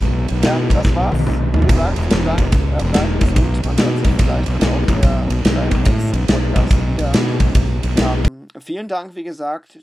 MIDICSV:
0, 0, Header, 1, 3, 480
1, 0, Start_track
1, 0, Tempo, 419287
1, 15, Time_signature, 4, 2, 24, 8
1, 9479, End_track
2, 0, Start_track
2, 0, Title_t, "Fingered electric bass"
2, 0, Program_c, 0, 33
2, 11, Note_on_c, 0, 35, 84
2, 289, Note_off_c, 0, 35, 0
2, 354, Note_on_c, 0, 35, 82
2, 492, Note_off_c, 0, 35, 0
2, 520, Note_on_c, 0, 47, 83
2, 784, Note_off_c, 0, 47, 0
2, 805, Note_on_c, 0, 35, 83
2, 955, Note_off_c, 0, 35, 0
2, 975, Note_on_c, 0, 35, 86
2, 1250, Note_off_c, 0, 35, 0
2, 1290, Note_on_c, 0, 35, 83
2, 1437, Note_off_c, 0, 35, 0
2, 1480, Note_on_c, 0, 35, 85
2, 1743, Note_off_c, 0, 35, 0
2, 1776, Note_on_c, 0, 39, 84
2, 1920, Note_off_c, 0, 39, 0
2, 1939, Note_on_c, 0, 28, 88
2, 2211, Note_off_c, 0, 28, 0
2, 2258, Note_on_c, 0, 28, 82
2, 2401, Note_off_c, 0, 28, 0
2, 2426, Note_on_c, 0, 28, 87
2, 2695, Note_off_c, 0, 28, 0
2, 2731, Note_on_c, 0, 28, 80
2, 2877, Note_off_c, 0, 28, 0
2, 2899, Note_on_c, 0, 37, 86
2, 3171, Note_off_c, 0, 37, 0
2, 3220, Note_on_c, 0, 28, 87
2, 3362, Note_off_c, 0, 28, 0
2, 3393, Note_on_c, 0, 28, 81
2, 3659, Note_off_c, 0, 28, 0
2, 3687, Note_on_c, 0, 28, 83
2, 3835, Note_off_c, 0, 28, 0
2, 3851, Note_on_c, 0, 35, 87
2, 4126, Note_off_c, 0, 35, 0
2, 4171, Note_on_c, 0, 35, 78
2, 4317, Note_off_c, 0, 35, 0
2, 4333, Note_on_c, 0, 47, 84
2, 4607, Note_off_c, 0, 47, 0
2, 4635, Note_on_c, 0, 35, 91
2, 4788, Note_off_c, 0, 35, 0
2, 4806, Note_on_c, 0, 35, 90
2, 5084, Note_off_c, 0, 35, 0
2, 5124, Note_on_c, 0, 35, 88
2, 5273, Note_off_c, 0, 35, 0
2, 5282, Note_on_c, 0, 35, 86
2, 5561, Note_off_c, 0, 35, 0
2, 5593, Note_on_c, 0, 33, 86
2, 5746, Note_off_c, 0, 33, 0
2, 5769, Note_on_c, 0, 35, 89
2, 6045, Note_off_c, 0, 35, 0
2, 6067, Note_on_c, 0, 35, 87
2, 6223, Note_off_c, 0, 35, 0
2, 6236, Note_on_c, 0, 35, 90
2, 6518, Note_off_c, 0, 35, 0
2, 6553, Note_on_c, 0, 35, 89
2, 6707, Note_off_c, 0, 35, 0
2, 6714, Note_on_c, 0, 45, 91
2, 6997, Note_off_c, 0, 45, 0
2, 7021, Note_on_c, 0, 35, 89
2, 7180, Note_off_c, 0, 35, 0
2, 7197, Note_on_c, 0, 35, 82
2, 7479, Note_off_c, 0, 35, 0
2, 7512, Note_on_c, 0, 35, 87
2, 7666, Note_off_c, 0, 35, 0
2, 7676, Note_on_c, 0, 35, 87
2, 7959, Note_off_c, 0, 35, 0
2, 8010, Note_on_c, 0, 35, 79
2, 8157, Note_off_c, 0, 35, 0
2, 8177, Note_on_c, 0, 47, 88
2, 8450, Note_off_c, 0, 47, 0
2, 8478, Note_on_c, 0, 35, 91
2, 8630, Note_off_c, 0, 35, 0
2, 8639, Note_on_c, 0, 35, 81
2, 8921, Note_off_c, 0, 35, 0
2, 8976, Note_on_c, 0, 35, 88
2, 9121, Note_off_c, 0, 35, 0
2, 9145, Note_on_c, 0, 35, 78
2, 9416, Note_off_c, 0, 35, 0
2, 9436, Note_on_c, 0, 28, 88
2, 9479, Note_off_c, 0, 28, 0
2, 9479, End_track
3, 0, Start_track
3, 0, Title_t, "Drums"
3, 3, Note_on_c, 9, 51, 84
3, 5, Note_on_c, 9, 36, 102
3, 118, Note_off_c, 9, 51, 0
3, 120, Note_off_c, 9, 36, 0
3, 324, Note_on_c, 9, 51, 64
3, 439, Note_off_c, 9, 51, 0
3, 487, Note_on_c, 9, 51, 95
3, 498, Note_on_c, 9, 38, 105
3, 602, Note_off_c, 9, 51, 0
3, 612, Note_off_c, 9, 38, 0
3, 804, Note_on_c, 9, 36, 77
3, 812, Note_on_c, 9, 51, 69
3, 918, Note_off_c, 9, 36, 0
3, 926, Note_off_c, 9, 51, 0
3, 971, Note_on_c, 9, 36, 101
3, 975, Note_on_c, 9, 38, 54
3, 1085, Note_off_c, 9, 36, 0
3, 1089, Note_off_c, 9, 38, 0
3, 1281, Note_on_c, 9, 48, 69
3, 1363, Note_off_c, 9, 48, 0
3, 1363, Note_on_c, 9, 48, 63
3, 1451, Note_on_c, 9, 47, 76
3, 1477, Note_off_c, 9, 48, 0
3, 1565, Note_off_c, 9, 47, 0
3, 1763, Note_on_c, 9, 43, 88
3, 1855, Note_off_c, 9, 43, 0
3, 1855, Note_on_c, 9, 43, 85
3, 1937, Note_on_c, 9, 49, 82
3, 1937, Note_on_c, 9, 51, 80
3, 1938, Note_on_c, 9, 36, 104
3, 1970, Note_off_c, 9, 43, 0
3, 2051, Note_off_c, 9, 49, 0
3, 2051, Note_off_c, 9, 51, 0
3, 2052, Note_off_c, 9, 36, 0
3, 2244, Note_on_c, 9, 51, 59
3, 2359, Note_off_c, 9, 51, 0
3, 2409, Note_on_c, 9, 51, 88
3, 2419, Note_on_c, 9, 38, 110
3, 2523, Note_off_c, 9, 51, 0
3, 2534, Note_off_c, 9, 38, 0
3, 2724, Note_on_c, 9, 36, 78
3, 2728, Note_on_c, 9, 51, 65
3, 2839, Note_off_c, 9, 36, 0
3, 2842, Note_off_c, 9, 51, 0
3, 2887, Note_on_c, 9, 51, 87
3, 2892, Note_on_c, 9, 36, 105
3, 3001, Note_off_c, 9, 51, 0
3, 3007, Note_off_c, 9, 36, 0
3, 3198, Note_on_c, 9, 51, 66
3, 3312, Note_off_c, 9, 51, 0
3, 3367, Note_on_c, 9, 51, 84
3, 3377, Note_on_c, 9, 38, 99
3, 3481, Note_off_c, 9, 51, 0
3, 3492, Note_off_c, 9, 38, 0
3, 3674, Note_on_c, 9, 51, 71
3, 3679, Note_on_c, 9, 36, 87
3, 3788, Note_off_c, 9, 51, 0
3, 3794, Note_off_c, 9, 36, 0
3, 3849, Note_on_c, 9, 36, 101
3, 3849, Note_on_c, 9, 51, 88
3, 3963, Note_off_c, 9, 36, 0
3, 3963, Note_off_c, 9, 51, 0
3, 4160, Note_on_c, 9, 51, 68
3, 4275, Note_off_c, 9, 51, 0
3, 4322, Note_on_c, 9, 51, 93
3, 4332, Note_on_c, 9, 38, 113
3, 4436, Note_off_c, 9, 51, 0
3, 4447, Note_off_c, 9, 38, 0
3, 4629, Note_on_c, 9, 51, 69
3, 4634, Note_on_c, 9, 36, 78
3, 4743, Note_off_c, 9, 51, 0
3, 4749, Note_off_c, 9, 36, 0
3, 4795, Note_on_c, 9, 51, 95
3, 4802, Note_on_c, 9, 36, 102
3, 4909, Note_off_c, 9, 51, 0
3, 4916, Note_off_c, 9, 36, 0
3, 5106, Note_on_c, 9, 51, 68
3, 5220, Note_off_c, 9, 51, 0
3, 5277, Note_on_c, 9, 51, 83
3, 5288, Note_on_c, 9, 38, 99
3, 5392, Note_off_c, 9, 51, 0
3, 5402, Note_off_c, 9, 38, 0
3, 5589, Note_on_c, 9, 36, 85
3, 5592, Note_on_c, 9, 51, 65
3, 5704, Note_off_c, 9, 36, 0
3, 5707, Note_off_c, 9, 51, 0
3, 5753, Note_on_c, 9, 51, 82
3, 5758, Note_on_c, 9, 36, 99
3, 5868, Note_off_c, 9, 51, 0
3, 5872, Note_off_c, 9, 36, 0
3, 6070, Note_on_c, 9, 51, 66
3, 6184, Note_off_c, 9, 51, 0
3, 6236, Note_on_c, 9, 51, 88
3, 6246, Note_on_c, 9, 38, 112
3, 6350, Note_off_c, 9, 51, 0
3, 6360, Note_off_c, 9, 38, 0
3, 6538, Note_on_c, 9, 51, 65
3, 6545, Note_on_c, 9, 36, 77
3, 6653, Note_off_c, 9, 51, 0
3, 6659, Note_off_c, 9, 36, 0
3, 6699, Note_on_c, 9, 51, 86
3, 6712, Note_on_c, 9, 36, 108
3, 6814, Note_off_c, 9, 51, 0
3, 6827, Note_off_c, 9, 36, 0
3, 7023, Note_on_c, 9, 51, 66
3, 7137, Note_off_c, 9, 51, 0
3, 7192, Note_on_c, 9, 51, 83
3, 7202, Note_on_c, 9, 38, 105
3, 7306, Note_off_c, 9, 51, 0
3, 7317, Note_off_c, 9, 38, 0
3, 7507, Note_on_c, 9, 51, 69
3, 7509, Note_on_c, 9, 36, 85
3, 7621, Note_off_c, 9, 51, 0
3, 7623, Note_off_c, 9, 36, 0
3, 7679, Note_on_c, 9, 36, 103
3, 7679, Note_on_c, 9, 51, 84
3, 7793, Note_off_c, 9, 36, 0
3, 7793, Note_off_c, 9, 51, 0
3, 7998, Note_on_c, 9, 51, 68
3, 8113, Note_off_c, 9, 51, 0
3, 8170, Note_on_c, 9, 51, 96
3, 8180, Note_on_c, 9, 38, 112
3, 8284, Note_off_c, 9, 51, 0
3, 8295, Note_off_c, 9, 38, 0
3, 8334, Note_on_c, 9, 38, 30
3, 8448, Note_off_c, 9, 38, 0
3, 8470, Note_on_c, 9, 51, 72
3, 8475, Note_on_c, 9, 36, 83
3, 8585, Note_off_c, 9, 51, 0
3, 8589, Note_off_c, 9, 36, 0
3, 8642, Note_on_c, 9, 51, 93
3, 8645, Note_on_c, 9, 36, 103
3, 8756, Note_off_c, 9, 51, 0
3, 8759, Note_off_c, 9, 36, 0
3, 8965, Note_on_c, 9, 51, 69
3, 9080, Note_off_c, 9, 51, 0
3, 9125, Note_on_c, 9, 51, 91
3, 9135, Note_on_c, 9, 38, 103
3, 9239, Note_off_c, 9, 51, 0
3, 9249, Note_off_c, 9, 38, 0
3, 9441, Note_on_c, 9, 51, 65
3, 9442, Note_on_c, 9, 36, 83
3, 9479, Note_off_c, 9, 36, 0
3, 9479, Note_off_c, 9, 51, 0
3, 9479, End_track
0, 0, End_of_file